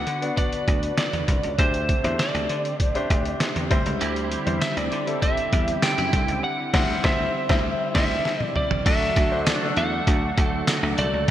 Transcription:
Already playing: D3 B3 D4 F#4 B4 D5 F#5
0.07 D3, closed hi-hat
0.22 B3 D4 F#4 D5, closed hi-hat
0.37 D5, kick, closed hi-hat
0.53 closed hi-hat
0.68 D2, kick, closed hi-hat
0.83 closed hi-hat
0.98 D5, snare, closed hi-hat
1.13 E2, closed hi-hat
1.28 C2, kick, closed hi-hat
1.43 C#2, closed hi-hat
1.58 D2 D3 A3 C4 D4 G4 C5, kick, closed hi-hat
1.74 closed hi-hat
1.89 kick, closed hi-hat
2.03 E2 A3 D4 G4 C5, closed hi-hat
2.19 D5, snare, closed hi-hat
2.34 D2, closed hi-hat
2.49 D3, closed hi-hat
2.65 closed hi-hat
2.80 kick, closed hi-hat
2.94 A3 D4 G4 C5, closed hi-hat
3.10 D2, kick, closed hi-hat
3.25 closed hi-hat
3.40 snare, closed hi-hat
3.56 E2, closed hi-hat
3.70 D2 D3 G3 C4 E4 C5, kick, closed hi-hat
3.86 C#2, closed hi-hat
4.01 D2 G3 E4, closed hi-hat
4.16 closed hi-hat
4.31 G3, closed hi-hat
4.46 E2 G3 C4 E4 C5, closed hi-hat
4.61 C4 E5, snare, closed hi-hat, tambourine
4.77 D2 D5, closed hi-hat
4.92 D3 G3, closed hi-hat
5.06 G3 C4 E4 A4, closed hi-hat
5.22 C4 E5, kick, closed hi-hat
5.37 closed hi-hat
5.52 E2 G3, kick, closed hi-hat
5.68 closed hi-hat
5.82 D4 G5, snare, closed hi-hat, tambourine
5.98 F#2 E4, closed hi-hat
6.13 C2 D3 C4, kick, closed hi-hat
6.28 C#2, closed hi-hat
6.44 F#5
6.73 D2 G3 C4 E4 C5 F#5, kick, snare, crash
7.04 D2 G3 C4 E4 C5 E5, kick, snare
7.49 D2 G3 C4 E4 C5, kick, snare
7.94 D2 G3 C4 E4 C5 E5, kick, snare, crash
8.25 snare
8.40 D5, high tom
8.56 D5, mid tom
8.71 floor tom
8.85 D2 D3 F#3 D4 F#4 A4 E5, kick, closed hi-hat, crash
9.16 D2 A3, kick, closed hi-hat
9.31 D4 F#4 C5
9.46 D4 D5, snare, closed hi-hat, tambourine
9.61 D4 F#4 A4
9.77 E2 A3 F#5, closed hi-hat
10.07 D2 F#3, kick, closed hi-hat
10.38 D2 A3, kick, closed hi-hat
10.67 F#3, snare, closed hi-hat, tambourine
10.83 D2
10.98 C2 A3 D5, closed hi-hat
11.13 C#2

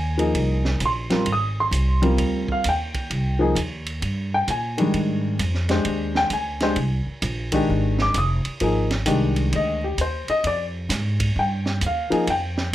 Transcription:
Already playing: D#2 G#5
0.18 F3 A#3 D#4 G#4, ride
0.34 C2, ride
0.65 snare
0.80 A#1, hi-hat pedal, ride
0.86 C6
1.10 G3 C4 F4 A#4, snare, ride
1.25 G#1, ride
1.32 D#6
1.60 C6
1.71 C2, hi-hat pedal, ride
2.02 G3 C4 F4 A#4, ride
2.17 D2, ride
2.48 F5, muted upright bass stroke, kick
2.64 D#2, hi-hat pedal, ride
2.69 G5
2.94 kick, ride
3.10 C2, ride
3.39 F3 A#3 D#4 G#4
3.55 D#2, hi-hat pedal, ride
3.86 ride
4.02 G2, ride
4.34 G5
4.47 A#2 G#5, hi-hat pedal, ride
4.78 D#3 G3 G#3 D4, ride
4.94 G#2, ride
5.39 F2, hi-hat pedal, ride
5.54 snare
5.68 G#3 D4 G4 C5, snare, ride
5.85 D#2, ride
6.15 G5, snare
6.30 D2 G#5, hi-hat pedal, ride
6.60 G#3 D4 G4 C5, snare, ride
6.76 C2, ride
7.07 muted upright bass stroke
7.22 A#1, hi-hat pedal, ride
7.52 D#3 G#3 D4 G4, kick, ride
7.69 G#1
7.99 D6, snare
8.14 F1 D#6, hi-hat pedal, ride
8.45 muted upright bass stroke, ride
8.60 G#1 F3 A#3 D#4 G#4, ride
8.91 snare, ride
9.06 C2 D#3 G#3 D4 G4, hi-hat pedal, ride
9.36 ride
9.53 D2 D#5, ride
9.84 G4
9.98 D#2 C5, hi-hat pedal, ride
10.28 D#5, muted upright bass stroke, ride
10.44 F2 D5, ride
10.89 G#2, snare, hi-hat pedal, ride
11.20 kick, ride
11.36 G2 G5
11.66 snare
11.81 D#2, hi-hat pedal, ride
11.87 F5
12.10 F3 A#3 D#4 G#4, muted upright bass stroke, ride
12.27 F2 G5, ride
12.57 snare

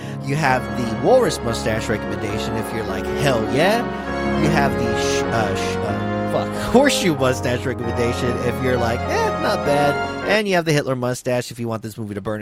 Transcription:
Already playing: C#2 G#2 C#3 G#3 A#3 C#4 F4 C#5
0.03 C#3 G#3
0.12 C#3 C4
0.20 C#3
0.28 G#2 C#3
0.36 C#3
0.46 C#2 F3 C#4 C#5 G5 C#6, tam-tam
0.51 F5
0.69 G#2
0.76 D#4
0.88 G#3
1.06 G#3 C#4 D#4 G#4 A#4 C#5 G#5
1.30 F4
1.37 D#3 G#4
1.48 C#4
1.66 F3 C#4 F4 A#4 D#5 A#5
1.71 G#2 C#5
1.89 G#3
2.08 G#2
2.13 F#4 A#4 F#5
2.27 C#2 F#3 C#4 F#4 A4 C#5 A5
2.50 C#3
2.56 G#4 C5 G#5
2.70 F#3
2.87 G#3 C#4 F#4 A4 F#5
3.07 F#4
3.27 C#4 G#4
3.31 G#4 C5 G#5
3.43 F#3 D#4 F#4 G#4 A4 F#5
3.48 C#3
3.67 F#3
3.75 F#4
3.88 C#3
4.03 C#2 F3 C#4 F4 C#5 F5 C#6
4.08 C#2
4.25 G#2
4.33 C5 D#5 C6
4.44 G#3 A#4
4.49 A#4 C#5 A#5
4.62 F1 F2 G#3 C#4 G#4 C#5 G#5
4.85 F4
5.03 C#4
5.23 F#1 F#2 F#4 A#4 C5 F#5
5.28 A#4
5.46 A#3
5.53 F4 G#4 F5
5.66 C#4 F#4 A#4
5.71 F#4 A#4 F#5
5.86 G#1 G#2 G#3 C4 F4 G#4 C5 F5
6.11 D#3
6.32 G#3
6.52 G#3 D#4 G#4 D#5
6.69 A#4
6.73 G#4 C5
6.86 C4 G4
6.90 G#4
6.97 G#4
7.17 F#1 F#2 D#3 A#3
7.40 G#3
7.51 G#3
7.62 D#3
7.80 F1 F2 G#3 C#4 A#4 D#5 F#5 D#6
8.04 F3
8.12 F#3 G#4
8.26 G#3
8.42 G#3 C#4 C#5 F5 C#6
8.47 G#4
8.59 D#5 F#5 D#6
8.67 C#5
8.73 F#5 A#5 F#6
8.87 G#4 F5 G#5 F6
9.03 F3 C#4 G#4 D#5 F#5 D#6
9.07 D#5
9.26 G#3
9.35 C5
9.47 F3
9.64 F#1 F#2 A#4 F5 A#5 F6
9.84 C#3
9.93 G#4
10.04 C#4
10.21 G#3 F#4 A#4 C5 D#5 C6

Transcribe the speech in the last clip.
You have the Walrus mustache recommendation if you're like, hell yeah. You have the sh- uh, sh- uh, fuck horseshoe mustache recommendation if you're like, eh, not bad, and you have the Hitler mustache if you want this movie to burn